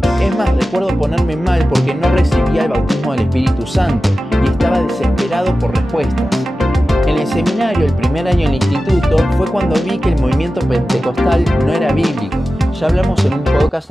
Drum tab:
CC |x---------------|----------------|----------------|----------------|
HH |xxxxxxxxxxxxxxxx|xxxxxxxxxxxxxxxx|xxxxxxxxxxxxxxxx|xxxxxxxxxxxxxxox|
CP |----x-------x---|----x-------x---|----x-------x---|----x-------x---|
SD |----o-------o---|----o-------o---|----o-------o---|----o-------o---|
BD |o-------o------o|o-------o-o----o|o-------o------o|o-------o-o---oo|

CC |----------------|----------------|
HH |xxxxxxxxxxxxxxxx|xxxxxxxxxxxxxxxx|
CP |----x-------x---|----x-------x---|
SD |----o-------o---|----o-------o---|
BD |o-------o------o|o-------o-o----o|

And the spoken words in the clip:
Es más, recuerdo ponerme mal porque no recibía el bautismo del Espíritu Santo y estaba desesperado por respuestas. En el seminario, el primer año en el instituto, fue cuando vi que el movimiento pentecostal no era bíblico. Ya hablamos en un podcast